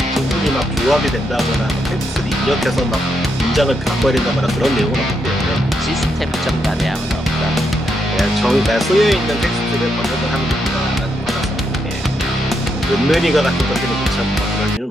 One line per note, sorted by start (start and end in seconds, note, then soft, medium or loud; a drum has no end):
0.00 0.14 C2 loud
0.00 0.14 C3 loud
0.00 kick medium
0.15 0.30 C1 medium
0.15 0.30 C2 medium
0.15 snare loud
0.15 crash medium
0.31 0.45 G1 medium
0.31 0.45 G2 loud
0.31 kick loud
0.46 0.61 F1 medium
0.46 0.61 F2 loud
0.46 kick medium
0.46 crash medium
0.62 0.76 C1 medium
0.62 0.78 C2 medium
0.62 kick medium
0.77 1.06 C1 loud
0.77 1.08 C2 loud
0.77 kick loud
0.77 crash medium
1.08 1.37 C1 medium
1.08 1.33 C2 medium
1.08 kick medium
1.08 crash medium
1.39 1.53 D#1 medium
1.39 1.54 D#2 loud
1.39 snare loud
1.39 crash medium
1.54 1.69 C1 medium
1.54 1.70 C2 medium
1.54 kick medium
1.70 1.84 C1 medium
1.70 1.85 C2 medium
1.70 kick medium
1.70 crash medium
1.85 2.14 C1 medium
1.85 2.11 C2 medium
1.85 kick medium
1.85 snare soft
2.01 crash medium
2.16 2.31 C1 medium
2.16 2.31 C2 medium
2.16 kick medium
2.32 2.60 C1 loud
2.32 2.61 C2 loud
2.32 kick medium
2.32 crash medium
2.62 2.77 C1 medium
2.62 2.78 C2 medium
2.62 snare loud
2.62 crash medium
2.78 2.92 C1 medium
2.78 2.93 C2 medium
2.78 kick medium
2.93 3.22 F1 medium
2.93 3.23 F2 loud
2.93 kick medium
2.93 crash medium
3.25 3.39 C1 medium
3.25 3.40 C2 medium
3.25 kick medium
3.25 crash medium
3.40 3.54 D1 medium
3.40 3.55 D2 medium
3.40 kick medium
3.56 3.84 C1 medium
3.56 3.80 C2 medium
3.56 kick medium
3.56 crash medium
3.87 4.01 A#1 medium
3.87 4.01 A#2 loud
3.87 snare loud
3.87 crash medium
4.01 4.16 C1 medium
4.01 4.16 C2 medium
4.01 kick medium
4.17 4.32 C1 medium
4.17 4.32 C2 medium
4.17 kick loud
4.17 crash medium
4.33 4.47 C1 medium
4.33 4.48 C2 medium
4.48 4.62 C1 medium
4.48 4.64 C2 medium
4.48 snare medium
4.63 4.78 D#1 medium
4.63 4.79 D#2 medium
4.63 snare medium
4.79 4.93 C1 medium
4.79 4.95 C2 medium
4.79 high tom medium
4.94 5.09 C2 loud
4.94 5.10 C3 loud
4.94 high tom medium
5.10 5.24 C1 medium
5.10 5.26 C2 medium
5.10 mid tom medium
5.25 5.40 G1 medium
5.25 5.40 G2 medium
5.25 mid tom medium
5.40 5.56 F1 medium
5.40 5.56 F2 loud
5.40 floor tom loud
5.56 5.71 C1 medium
5.56 5.72 C2 medium
5.56 floor tom medium
5.72 6.01 D#1 medium
5.72 6.02 D#2 loud
5.72 kick loud
5.72 crash medium
6.03 6.32 D#1 medium
6.03 6.28 D#2 medium
6.03 kick loud
6.03 crash medium
6.34 6.48 F1 medium
6.34 6.49 F2 loud
6.34 snare loud
6.34 crash medium
6.49 6.63 D#1 medium
6.49 6.64 D#2 medium
6.49 kick medium
6.64 6.79 D#1 medium
6.64 6.80 D#2 medium
6.64 kick medium
6.64 crash medium
6.80 7.09 D#1 medium
6.80 7.05 D#2 medium
6.80 kick medium
6.80 snare soft
6.95 crash medium
7.11 7.25 D#1 medium
7.11 7.25 D#2 medium
7.11 kick medium
7.26 7.55 D#1 medium
7.26 7.56 D#2 loud
7.26 kick medium
7.26 crash medium
7.57 7.72 D#1 medium
7.57 7.72 D#2 medium
7.57 snare loud
7.57 crash medium
7.73 7.87 D#1 medium
7.73 7.87 D#2 medium
7.73 kick medium
7.88 8.17 G#1 medium
7.88 8.17 G#2 loud
7.88 kick medium
7.88 crash medium
8.18 8.62 G#1 loud
8.18 8.64 G#2 loud
8.18 kick loud
8.18 crash medium
8.50 crash medium
8.65 8.80 A#1 medium
8.65 8.80 A#2 loud
8.65 kick loud
8.81 9.09 D#2 medium
8.81 9.11 D#3 loud
8.81 snare loud
8.81 crash medium
9.12 9.40 A#1 medium
9.12 9.41 A#2 loud
9.12 kick loud
9.12 crash medium
9.28 snare soft
9.42 10.01 A#1 medium
9.42 10.03 A#2 medium
9.42 kick loud
9.42 crash medium
9.74 crash medium
10.04 10.48 D#1 medium
10.04 10.50 D#2 loud
10.04 snare loud
10.04 crash medium
10.36 crash medium
10.50 10.65 A#1 loud
10.50 10.65 A#2 loud
10.50 kick loud
10.65 10.95 C1 loud
10.65 10.96 C2 loud
10.65 kick medium
10.65 crash medium
10.97 11.26 C1 medium
10.97 11.22 C2 medium
10.97 kick medium
10.97 crash medium
11.27 11.43 D#1 medium
11.27 11.42 D#2 loud
11.27 snare loud
11.27 crash medium
11.43 11.58 C1 medium
11.43 11.57 C2 medium
11.43 kick medium
11.59 11.73 C1 medium
11.59 11.73 C2 medium
11.59 kick medium
11.59 crash medium
11.74 12.03 C1 medium
11.74 11.99 C2 medium
11.74 kick medium
11.91 crash medium
12.05 12.20 C1 medium
12.05 12.19 C2 medium
12.05 kick medium
12.20 12.50 C1 loud
12.20 12.50 C2 loud
12.20 kick medium
12.20 crash medium
12.51 12.66 C1 medium
12.51 12.65 C2 medium
12.51 snare loud
12.51 crash medium
12.66 12.82 C1 medium
12.66 12.82 C2 medium
12.66 kick medium
12.82 13.11 F1 medium
12.82 13.12 F2 loud
12.82 kick medium
12.82 crash medium
13.13 13.57 F1 loud
13.13 13.59 F2 loud
13.13 kick loud
13.13 crash medium
13.44 crash medium
13.59 13.74 G1 loud
13.59 13.74 G2 loud
13.59 kick loud
13.74 14.04 C2 medium
13.74 14.05 C3 loud
13.74 snare loud
13.74 crash medium
14.05 14.35 G1 medium
14.05 14.36 G2 medium
14.05 kick loud
14.05 crash medium
14.36 14.77 G#1 medium
14.36 14.77 G#2 loud
14.36 kick loud
14.36 crash medium
14.68 crash medium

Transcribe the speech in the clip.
구문이 막 조합이 된다거나 막 텍스트를 입력해서 막 문장을 바꿔야 된다거나 그런 내용은 없기 때문에 시스템적 난해함은 없다. 아, 그냥 정이 그냥 쓰여 있는 텍스트를 번역을 하면 됩니다라는 거라서 예. 은는이가 같은 것 때문에 골치 아프고 막 그럴 일은